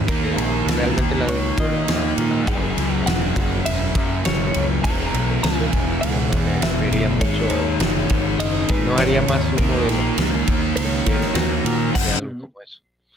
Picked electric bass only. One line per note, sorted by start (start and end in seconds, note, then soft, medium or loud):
0.08 0.32 D#2 medium
0.36 0.61 A#1 medium
0.65 0.90 C#2 medium
0.97 1.21 D#2 medium
1.27 1.51 C#2 medium
1.58 1.81 D#3 medium
1.88 2.11 D#2 medium
2.17 2.41 A#2 medium
2.48 2.71 F#1 medium
2.77 3.00 C#2 medium
3.06 3.30 E1 medium
3.36 3.60 F#1 medium
3.66 3.90 E1 medium
3.95 4.19 F#2 medium
4.25 4.49 F#1 medium
4.56 4.79 C#2 medium
4.84 5.08 E1 medium
5.14 5.38 B1 medium
5.43 5.67 C#2 medium
5.73 5.97 E1 medium
6.03 6.27 C#2 medium
6.32 6.56 E2 medium
6.60 6.85 E1 loud
6.90 7.22 F#1 medium
7.22 7.45 G#1 medium
7.51 7.75 D#2 medium
7.79 8.04 F#1 medium
8.10 8.34 G#1 medium
8.38 8.63 F#1 medium
8.70 8.93 G#2 medium
8.97 9.22 G#1 medium
9.28 9.52 D#2 medium
9.59 9.83 D#2 medium
9.85 10.10 A#1 medium
10.17 10.41 C#2 medium
10.48 10.72 D#2 medium
10.76 11.00 C#2 medium
11.06 11.30 D#3 medium
11.34 11.59 D#2 medium
11.64 11.89 A#2 medium
11.96 12.14 F#1 medium